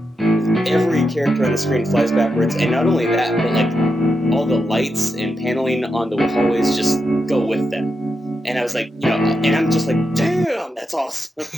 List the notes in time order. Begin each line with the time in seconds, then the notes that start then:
Already playing: E2 B2
0.19 A2 E3 A3
0.55 B2 F#3 B3
0.90 E2 B2
1.26 D3 A3
1.43 G2 D3 G3
1.97 D3 A3 D4
2.31 E2 B2
2.48 G2 D3
2.67 E2 B2 E3
3.01 A#2 F3 A#3
3.37 E2 B2 E3 A3 B3 E4
6.18 D3 A3 C#4 F#4
9.03 E2 B2 E3 A3 B3 E4